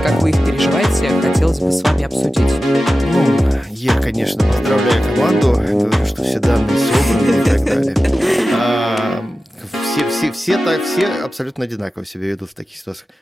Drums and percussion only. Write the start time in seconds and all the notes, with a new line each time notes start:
0.07 mid tom, open hi-hat, shaker
0.20 closed hi-hat, floor tom, shaker
0.33 kick, closed hi-hat, shaker
0.46 closed hi-hat, shaker
0.59 open hi-hat, shaker
0.72 closed hi-hat, shaker
0.84 kick, clap, closed hi-hat, shaker
0.97 closed hi-hat, shaker
1.09 open hi-hat, shaker
1.22 closed hi-hat, shaker
1.35 kick, closed hi-hat, shaker
1.48 closed hi-hat, shaker
1.60 open hi-hat, shaker
1.73 closed hi-hat, shaker
1.86 kick, clap, closed hi-hat, shaker
1.98 closed hi-hat, shaker
2.11 open hi-hat, shaker
2.23 closed hi-hat, shaker
2.36 kick, closed hi-hat, shaker
2.49 closed hi-hat, shaker
2.62 open hi-hat, shaker
2.75 closed hi-hat, shaker
2.87 kick, clap, closed hi-hat, shaker
3.00 closed hi-hat, shaker
3.12 open hi-hat, shaker
3.26 closed hi-hat, shaker
3.38 kick, closed hi-hat, shaker
3.51 closed hi-hat, shaker
3.63 open hi-hat, shaker
3.76 closed hi-hat, shaker
3.89 kick, clap, closed hi-hat, shaker
4.02 closed hi-hat, shaker
4.14 open hi-hat, shaker
4.27 closed hi-hat, shaker
4.40 kick, closed hi-hat, shaker
4.52 closed hi-hat, shaker
4.65 open hi-hat, shaker
4.78 closed hi-hat, shaker
4.91 kick, clap, closed hi-hat, shaker
5.03 closed hi-hat, shaker
5.16 open hi-hat, shaker
5.29 closed hi-hat, shaker
5.42 kick, closed hi-hat, shaker
5.55 closed hi-hat, shaker
5.67 open hi-hat, shaker
5.80 closed hi-hat, shaker
5.93 kick, clap, closed hi-hat, shaker
6.05 closed hi-hat, shaker
6.18 open hi-hat, shaker
6.30 closed hi-hat, shaker
6.43 kick, closed hi-hat, shaker
6.56 closed hi-hat, shaker
6.69 open hi-hat, shaker
6.82 closed hi-hat, shaker
6.94 kick, clap, closed hi-hat, shaker
7.07 closed hi-hat, shaker
7.19 open hi-hat, shaker
7.33 closed hi-hat, shaker
7.45 kick, closed hi-hat, shaker
7.58 closed hi-hat, shaker
7.70 open hi-hat, shaker
7.83 closed hi-hat, shaker
7.96 kick, snare, closed hi-hat, shaker
8.04 snare
8.09 closed hi-hat, shaker
8.13 snare
8.21 snare, open hi-hat, shaker
8.30 snare, closed hi-hat, shaker
8.38 snare
8.97 finger snap
9.99 finger snap
11.01 finger snap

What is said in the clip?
Как вы их переживаете? Хотелось бы с вами обсудить. Ну, я, конечно, поздравляю команду, говорю, что все данные собраны и так далее. А, Все, все, все, так, все абсолютно одинаково себя ведут в таких ситуациях.